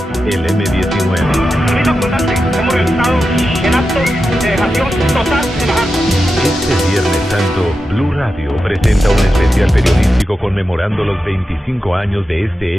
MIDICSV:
0, 0, Header, 1, 8, 480
1, 0, Start_track
1, 0, Key_signature, 1, "minor"
1, 0, Tempo, 340909
1, 924, Time_signature, 4, 2, 24, 8
1, 14390, End_track
2, 0, Start_track
2, 0, Title_t, "Ambient pad"
2, 0, Program_c, 0, 92
2, 0, Note_on_c, 0, 55, 79
2, 0, Note_on_c, 0, 59, 85
2, 0, Note_on_c, 0, 76, 86
2, 0, Note_on_c, 0, 78, 82
2, 10522, Note_off_c, 0, 78, 0
2, 10523, Note_off_c, 0, 55, 0
2, 10523, Note_off_c, 0, 76, 0
2, 10525, Note_off_c, 0, 59, 0
2, 14390, End_track
3, 0, Start_track
3, 0, Title_t, "Synth stab"
3, 0, Program_c, 1, 62
3, 0, Note_on_c, 1, 64, 94
3, 0, Note_on_c, 1, 66, 86
3, 0, Note_on_c, 1, 67, 89
3, 0, Note_on_c, 1, 71, 107
3, 1255, Note_off_c, 1, 64, 0
3, 1255, Note_off_c, 1, 66, 0
3, 1255, Note_off_c, 1, 67, 0
3, 1255, Note_off_c, 1, 71, 0
3, 1283, Note_on_c, 1, 64, 96
3, 1283, Note_on_c, 1, 66, 85
3, 1283, Note_on_c, 1, 67, 86
3, 1283, Note_on_c, 1, 71, 105
3, 1459, Note_off_c, 1, 64, 0
3, 1459, Note_off_c, 1, 66, 0
3, 1459, Note_off_c, 1, 67, 0
3, 1459, Note_off_c, 1, 71, 0
3, 3203, Note_on_c, 1, 64, 90
3, 3203, Note_on_c, 1, 66, 84
3, 3203, Note_on_c, 1, 67, 80
3, 3203, Note_on_c, 1, 71, 94
3, 3313, Note_off_c, 1, 64, 0
3, 3313, Note_off_c, 1, 66, 0
3, 3313, Note_off_c, 1, 67, 0
3, 3313, Note_off_c, 1, 71, 0
3, 3563, Note_on_c, 1, 64, 93
3, 3563, Note_on_c, 1, 66, 86
3, 3563, Note_on_c, 1, 67, 86
3, 3563, Note_on_c, 1, 71, 101
3, 4500, Note_off_c, 1, 64, 0
3, 4500, Note_off_c, 1, 66, 0
3, 4500, Note_off_c, 1, 67, 0
3, 4500, Note_off_c, 1, 71, 0
3, 4523, Note_on_c, 1, 66, 68
3, 4524, Note_on_c, 1, 64, 75
3, 4524, Note_on_c, 1, 67, 69
3, 4524, Note_on_c, 1, 71, 84
3, 4764, Note_off_c, 1, 64, 0
3, 4764, Note_off_c, 1, 66, 0
3, 4764, Note_off_c, 1, 67, 0
3, 4764, Note_off_c, 1, 71, 0
3, 5124, Note_on_c, 1, 64, 87
3, 5124, Note_on_c, 1, 66, 79
3, 5124, Note_on_c, 1, 67, 81
3, 5124, Note_on_c, 1, 71, 97
3, 5299, Note_off_c, 1, 64, 0
3, 5299, Note_off_c, 1, 66, 0
3, 5299, Note_off_c, 1, 67, 0
3, 5299, Note_off_c, 1, 71, 0
3, 5483, Note_on_c, 1, 64, 71
3, 5483, Note_on_c, 1, 66, 66
3, 5483, Note_on_c, 1, 67, 65
3, 5483, Note_on_c, 1, 71, 75
3, 5658, Note_off_c, 1, 64, 0
3, 5659, Note_off_c, 1, 66, 0
3, 5659, Note_off_c, 1, 67, 0
3, 5659, Note_off_c, 1, 71, 0
3, 6083, Note_on_c, 1, 64, 87
3, 6083, Note_on_c, 1, 66, 78
3, 6083, Note_on_c, 1, 67, 82
3, 6083, Note_on_c, 1, 71, 95
3, 6259, Note_off_c, 1, 64, 0
3, 6259, Note_off_c, 1, 66, 0
3, 6259, Note_off_c, 1, 67, 0
3, 6259, Note_off_c, 1, 71, 0
3, 6443, Note_on_c, 1, 66, 67
3, 6443, Note_on_c, 1, 67, 66
3, 6444, Note_on_c, 1, 64, 72
3, 6444, Note_on_c, 1, 71, 80
3, 6619, Note_off_c, 1, 64, 0
3, 6619, Note_off_c, 1, 66, 0
3, 6619, Note_off_c, 1, 67, 0
3, 6619, Note_off_c, 1, 71, 0
3, 7043, Note_on_c, 1, 64, 88
3, 7043, Note_on_c, 1, 66, 85
3, 7043, Note_on_c, 1, 67, 87
3, 7044, Note_on_c, 1, 71, 104
3, 7219, Note_off_c, 1, 64, 0
3, 7219, Note_off_c, 1, 66, 0
3, 7219, Note_off_c, 1, 67, 0
3, 7219, Note_off_c, 1, 71, 0
3, 7403, Note_on_c, 1, 64, 71
3, 7403, Note_on_c, 1, 66, 62
3, 7403, Note_on_c, 1, 67, 67
3, 7403, Note_on_c, 1, 71, 78
3, 7579, Note_off_c, 1, 64, 0
3, 7579, Note_off_c, 1, 66, 0
3, 7579, Note_off_c, 1, 67, 0
3, 7579, Note_off_c, 1, 71, 0
3, 8003, Note_on_c, 1, 64, 88
3, 8003, Note_on_c, 1, 66, 84
3, 8003, Note_on_c, 1, 67, 81
3, 8003, Note_on_c, 1, 71, 100
3, 8179, Note_off_c, 1, 64, 0
3, 8179, Note_off_c, 1, 66, 0
3, 8179, Note_off_c, 1, 67, 0
3, 8179, Note_off_c, 1, 71, 0
3, 8363, Note_on_c, 1, 64, 74
3, 8363, Note_on_c, 1, 66, 66
3, 8363, Note_on_c, 1, 67, 71
3, 8363, Note_on_c, 1, 71, 81
3, 8539, Note_off_c, 1, 64, 0
3, 8539, Note_off_c, 1, 66, 0
3, 8539, Note_off_c, 1, 67, 0
3, 8539, Note_off_c, 1, 71, 0
3, 8962, Note_on_c, 1, 67, 90
3, 8962, Note_on_c, 1, 71, 102
3, 8963, Note_on_c, 1, 64, 94
3, 8963, Note_on_c, 1, 66, 88
3, 9064, Note_off_c, 1, 64, 0
3, 9064, Note_off_c, 1, 66, 0
3, 9064, Note_off_c, 1, 67, 0
3, 9064, Note_off_c, 1, 71, 0
3, 9443, Note_on_c, 1, 64, 92
3, 9443, Note_on_c, 1, 66, 86
3, 9443, Note_on_c, 1, 67, 86
3, 9443, Note_on_c, 1, 71, 105
3, 9545, Note_off_c, 1, 64, 0
3, 9545, Note_off_c, 1, 66, 0
3, 9545, Note_off_c, 1, 67, 0
3, 9545, Note_off_c, 1, 71, 0
3, 9923, Note_on_c, 1, 64, 98
3, 9923, Note_on_c, 1, 66, 86
3, 9923, Note_on_c, 1, 67, 88
3, 9923, Note_on_c, 1, 71, 106
3, 10024, Note_off_c, 1, 64, 0
3, 10024, Note_off_c, 1, 66, 0
3, 10025, Note_off_c, 1, 67, 0
3, 10025, Note_off_c, 1, 71, 0
3, 10403, Note_on_c, 1, 64, 96
3, 10403, Note_on_c, 1, 66, 85
3, 10403, Note_on_c, 1, 67, 90
3, 10403, Note_on_c, 1, 71, 102
3, 10504, Note_off_c, 1, 64, 0
3, 10504, Note_off_c, 1, 66, 0
3, 10504, Note_off_c, 1, 67, 0
3, 10504, Note_off_c, 1, 71, 0
3, 12804, Note_on_c, 1, 64, 96
3, 12804, Note_on_c, 1, 66, 88
3, 12804, Note_on_c, 1, 67, 90
3, 12804, Note_on_c, 1, 71, 109
3, 12979, Note_off_c, 1, 64, 0
3, 12979, Note_off_c, 1, 66, 0
3, 12979, Note_off_c, 1, 67, 0
3, 12979, Note_off_c, 1, 71, 0
3, 13164, Note_on_c, 1, 64, 76
3, 13164, Note_on_c, 1, 66, 71
3, 13164, Note_on_c, 1, 67, 70
3, 13164, Note_on_c, 1, 71, 86
3, 13339, Note_off_c, 1, 64, 0
3, 13339, Note_off_c, 1, 66, 0
3, 13339, Note_off_c, 1, 67, 0
3, 13339, Note_off_c, 1, 71, 0
3, 14390, End_track
4, 0, Start_track
4, 0, Title_t, "Synth arpeggio sound"
4, 0, Program_c, 2, 84
4, 203, Note_on_c, 2, 66, 76
4, 336, Note_off_c, 2, 66, 0
4, 444, Note_on_c, 2, 71, 75
4, 642, Note_off_c, 2, 71, 0
4, 684, Note_on_c, 2, 64, 77
4, 882, Note_off_c, 2, 64, 0
4, 1164, Note_on_c, 2, 71, 76
4, 1243, Note_off_c, 2, 71, 0
4, 1404, Note_on_c, 2, 66, 78
4, 1536, Note_off_c, 2, 66, 0
4, 1644, Note_on_c, 2, 71, 80
4, 1842, Note_off_c, 2, 71, 0
4, 1884, Note_on_c, 2, 64, 87
4, 2082, Note_off_c, 2, 64, 0
4, 2364, Note_on_c, 2, 71, 75
4, 2443, Note_off_c, 2, 71, 0
4, 2604, Note_on_c, 2, 66, 81
4, 2736, Note_off_c, 2, 66, 0
4, 2844, Note_on_c, 2, 71, 83
4, 3042, Note_off_c, 2, 71, 0
4, 3084, Note_on_c, 2, 64, 78
4, 3282, Note_off_c, 2, 64, 0
4, 3564, Note_on_c, 2, 71, 75
4, 3643, Note_off_c, 2, 71, 0
4, 3804, Note_on_c, 2, 66, 87
4, 3936, Note_off_c, 2, 66, 0
4, 4044, Note_on_c, 2, 64, 74
4, 4242, Note_off_c, 2, 64, 0
4, 4284, Note_on_c, 2, 64, 104
4, 4416, Note_off_c, 2, 64, 0
4, 4764, Note_on_c, 2, 71, 77
4, 4843, Note_off_c, 2, 71, 0
4, 5004, Note_on_c, 2, 66, 73
4, 5136, Note_off_c, 2, 66, 0
4, 5244, Note_on_c, 2, 66, 71
4, 5442, Note_off_c, 2, 66, 0
4, 5484, Note_on_c, 2, 64, 72
4, 5682, Note_off_c, 2, 64, 0
4, 5724, Note_on_c, 2, 71, 79
4, 5803, Note_off_c, 2, 71, 0
4, 5963, Note_on_c, 2, 66, 75
4, 6096, Note_off_c, 2, 66, 0
4, 6204, Note_on_c, 2, 66, 70
4, 6402, Note_off_c, 2, 66, 0
4, 6444, Note_on_c, 2, 64, 75
4, 6642, Note_off_c, 2, 64, 0
4, 6684, Note_on_c, 2, 71, 82
4, 6763, Note_off_c, 2, 71, 0
4, 6924, Note_on_c, 2, 66, 78
4, 7056, Note_off_c, 2, 66, 0
4, 7164, Note_on_c, 2, 66, 75
4, 7362, Note_off_c, 2, 66, 0
4, 7405, Note_on_c, 2, 64, 76
4, 7602, Note_off_c, 2, 64, 0
4, 7643, Note_on_c, 2, 71, 80
4, 7723, Note_off_c, 2, 71, 0
4, 7884, Note_on_c, 2, 66, 77
4, 8016, Note_off_c, 2, 66, 0
4, 8124, Note_on_c, 2, 66, 74
4, 8322, Note_off_c, 2, 66, 0
4, 8363, Note_on_c, 2, 64, 78
4, 8561, Note_off_c, 2, 64, 0
4, 8604, Note_on_c, 2, 71, 84
4, 8683, Note_off_c, 2, 71, 0
4, 8843, Note_on_c, 2, 66, 74
4, 8976, Note_off_c, 2, 66, 0
4, 9084, Note_on_c, 2, 71, 80
4, 9163, Note_off_c, 2, 71, 0
4, 9324, Note_on_c, 2, 66, 78
4, 9456, Note_off_c, 2, 66, 0
4, 9564, Note_on_c, 2, 71, 87
4, 9643, Note_off_c, 2, 71, 0
4, 9804, Note_on_c, 2, 66, 80
4, 9936, Note_off_c, 2, 66, 0
4, 10044, Note_on_c, 2, 71, 86
4, 10123, Note_off_c, 2, 71, 0
4, 10284, Note_on_c, 2, 66, 78
4, 10416, Note_off_c, 2, 66, 0
4, 14390, End_track
5, 0, Start_track
5, 0, Title_t, "Synth drone"
5, 0, Program_c, 3, 95
5, 0, Note_on_c, 3, 52, 74
5, 0, Note_on_c, 3, 59, 73
5, 0, Note_on_c, 3, 78, 89
5, 4732, Note_off_c, 3, 78, 0
5, 4763, Note_on_c, 3, 62, 89
5, 12388, Note_off_c, 3, 52, 0
5, 12388, Note_off_c, 3, 59, 0
5, 12412, Note_off_c, 3, 62, 0
5, 12444, Note_on_c, 3, 52, 78
5, 12444, Note_on_c, 3, 59, 72
5, 12444, Note_on_c, 3, 78, 86
5, 14390, Note_off_c, 3, 52, 0
5, 14390, Note_off_c, 3, 59, 0
5, 14390, Note_off_c, 3, 78, 0
5, 14390, End_track
6, 0, Start_track
6, 0, Title_t, "Detuned saw bass"
6, 0, Program_c, 4, 39
6, 12445, Note_on_c, 4, 28, 99
6, 13145, Note_off_c, 4, 28, 0
6, 13164, Note_on_c, 4, 35, 92
6, 14345, Note_off_c, 4, 35, 0
6, 14390, End_track
7, 0, Start_track
7, 0, Title_t, "Riser"
7, 0, Program_c, 5, 103
7, 0, Note_on_c, 5, 60, 78
7, 10524, Note_off_c, 5, 60, 0
7, 14390, End_track
8, 0, Start_track
8, 0, Title_t, "Drums"
8, 204, Note_on_c, 9, 42, 65
8, 345, Note_off_c, 9, 42, 0
8, 444, Note_on_c, 9, 42, 86
8, 585, Note_off_c, 9, 42, 0
8, 684, Note_on_c, 9, 42, 66
8, 825, Note_off_c, 9, 42, 0
8, 924, Note_on_c, 9, 42, 88
8, 1065, Note_off_c, 9, 42, 0
8, 1164, Note_on_c, 9, 42, 64
8, 1305, Note_off_c, 9, 42, 0
8, 1404, Note_on_c, 9, 42, 90
8, 1545, Note_off_c, 9, 42, 0
8, 1644, Note_on_c, 9, 42, 64
8, 1785, Note_off_c, 9, 42, 0
8, 1884, Note_on_c, 9, 42, 90
8, 2025, Note_off_c, 9, 42, 0
8, 2124, Note_on_c, 9, 42, 64
8, 2265, Note_off_c, 9, 42, 0
8, 2363, Note_on_c, 9, 42, 88
8, 2504, Note_off_c, 9, 42, 0
8, 2604, Note_on_c, 9, 42, 67
8, 2745, Note_off_c, 9, 42, 0
8, 2844, Note_on_c, 9, 42, 86
8, 2985, Note_off_c, 9, 42, 0
8, 3084, Note_on_c, 9, 42, 64
8, 3225, Note_off_c, 9, 42, 0
8, 3324, Note_on_c, 9, 42, 88
8, 3465, Note_off_c, 9, 42, 0
8, 3564, Note_on_c, 9, 42, 62
8, 3705, Note_off_c, 9, 42, 0
8, 3804, Note_on_c, 9, 42, 89
8, 3945, Note_off_c, 9, 42, 0
8, 4044, Note_on_c, 9, 42, 61
8, 4185, Note_off_c, 9, 42, 0
8, 4284, Note_on_c, 9, 42, 89
8, 4425, Note_off_c, 9, 42, 0
8, 4524, Note_on_c, 9, 42, 62
8, 4665, Note_off_c, 9, 42, 0
8, 4764, Note_on_c, 9, 42, 86
8, 4905, Note_off_c, 9, 42, 0
8, 5004, Note_on_c, 9, 42, 65
8, 5144, Note_off_c, 9, 42, 0
8, 5244, Note_on_c, 9, 42, 88
8, 5384, Note_off_c, 9, 42, 0
8, 5484, Note_on_c, 9, 42, 64
8, 5624, Note_off_c, 9, 42, 0
8, 5724, Note_on_c, 9, 42, 88
8, 5864, Note_off_c, 9, 42, 0
8, 5964, Note_on_c, 9, 42, 65
8, 6105, Note_off_c, 9, 42, 0
8, 6203, Note_on_c, 9, 42, 83
8, 6344, Note_off_c, 9, 42, 0
8, 6444, Note_on_c, 9, 42, 64
8, 6585, Note_off_c, 9, 42, 0
8, 6684, Note_on_c, 9, 42, 91
8, 6824, Note_off_c, 9, 42, 0
8, 6924, Note_on_c, 9, 42, 65
8, 7065, Note_off_c, 9, 42, 0
8, 7164, Note_on_c, 9, 42, 95
8, 7305, Note_off_c, 9, 42, 0
8, 7405, Note_on_c, 9, 42, 63
8, 7545, Note_off_c, 9, 42, 0
8, 7644, Note_on_c, 9, 42, 91
8, 7785, Note_off_c, 9, 42, 0
8, 7884, Note_on_c, 9, 42, 65
8, 8025, Note_off_c, 9, 42, 0
8, 8124, Note_on_c, 9, 42, 90
8, 8265, Note_off_c, 9, 42, 0
8, 8364, Note_on_c, 9, 42, 64
8, 8505, Note_off_c, 9, 42, 0
8, 8604, Note_on_c, 9, 42, 97
8, 8745, Note_off_c, 9, 42, 0
8, 8844, Note_on_c, 9, 42, 69
8, 8984, Note_off_c, 9, 42, 0
8, 9084, Note_on_c, 9, 42, 98
8, 9225, Note_off_c, 9, 42, 0
8, 9324, Note_on_c, 9, 42, 71
8, 9465, Note_off_c, 9, 42, 0
8, 9564, Note_on_c, 9, 42, 96
8, 9705, Note_off_c, 9, 42, 0
8, 9804, Note_on_c, 9, 42, 67
8, 9945, Note_off_c, 9, 42, 0
8, 10044, Note_on_c, 9, 42, 92
8, 10185, Note_off_c, 9, 42, 0
8, 10284, Note_on_c, 9, 42, 68
8, 10425, Note_off_c, 9, 42, 0
8, 11965, Note_on_c, 9, 48, 63
8, 12085, Note_off_c, 9, 48, 0
8, 12085, Note_on_c, 9, 48, 66
8, 12226, Note_off_c, 9, 48, 0
8, 12325, Note_on_c, 9, 45, 84
8, 12442, Note_on_c, 9, 42, 88
8, 12444, Note_on_c, 9, 36, 125
8, 12445, Note_off_c, 9, 42, 0
8, 12445, Note_on_c, 9, 42, 98
8, 12445, Note_on_c, 9, 49, 105
8, 12466, Note_off_c, 9, 45, 0
8, 12577, Note_on_c, 9, 38, 53
8, 12585, Note_off_c, 9, 36, 0
8, 12586, Note_off_c, 9, 42, 0
8, 12586, Note_off_c, 9, 49, 0
8, 12685, Note_on_c, 9, 42, 70
8, 12690, Note_off_c, 9, 42, 0
8, 12690, Note_on_c, 9, 42, 68
8, 12718, Note_off_c, 9, 38, 0
8, 12831, Note_off_c, 9, 42, 0
8, 12914, Note_on_c, 9, 38, 123
8, 12925, Note_off_c, 9, 38, 0
8, 12925, Note_on_c, 9, 38, 122
8, 12925, Note_on_c, 9, 42, 99
8, 12927, Note_off_c, 9, 42, 0
8, 12927, Note_on_c, 9, 42, 94
8, 13066, Note_off_c, 9, 38, 0
8, 13068, Note_off_c, 9, 42, 0
8, 13162, Note_on_c, 9, 42, 68
8, 13165, Note_off_c, 9, 42, 0
8, 13165, Note_on_c, 9, 42, 68
8, 13275, Note_on_c, 9, 38, 44
8, 13306, Note_off_c, 9, 42, 0
8, 13403, Note_on_c, 9, 42, 94
8, 13405, Note_off_c, 9, 42, 0
8, 13405, Note_on_c, 9, 42, 103
8, 13416, Note_off_c, 9, 38, 0
8, 13546, Note_off_c, 9, 42, 0
8, 13645, Note_on_c, 9, 36, 109
8, 13645, Note_on_c, 9, 42, 63
8, 13763, Note_off_c, 9, 42, 0
8, 13763, Note_on_c, 9, 42, 47
8, 13765, Note_on_c, 9, 40, 35
8, 13785, Note_off_c, 9, 36, 0
8, 13885, Note_off_c, 9, 42, 0
8, 13885, Note_on_c, 9, 38, 123
8, 13885, Note_on_c, 9, 42, 96
8, 13888, Note_off_c, 9, 38, 0
8, 13888, Note_on_c, 9, 38, 112
8, 13894, Note_off_c, 9, 42, 0
8, 13894, Note_on_c, 9, 42, 86
8, 13906, Note_off_c, 9, 40, 0
8, 14006, Note_off_c, 9, 42, 0
8, 14006, Note_on_c, 9, 42, 44
8, 14029, Note_off_c, 9, 38, 0
8, 14123, Note_off_c, 9, 42, 0
8, 14123, Note_on_c, 9, 42, 67
8, 14125, Note_off_c, 9, 42, 0
8, 14125, Note_on_c, 9, 38, 63
8, 14125, Note_on_c, 9, 42, 70
8, 14244, Note_off_c, 9, 38, 0
8, 14244, Note_on_c, 9, 38, 46
8, 14266, Note_off_c, 9, 42, 0
8, 14385, Note_off_c, 9, 38, 0
8, 14390, End_track
0, 0, End_of_file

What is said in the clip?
el M-19. Permiso, comandante. Hemos realizado el acto de dejación total de las armas. Este Viernes Santo, Blue Radio presenta un especial periodístico conmemorando los 25 años de este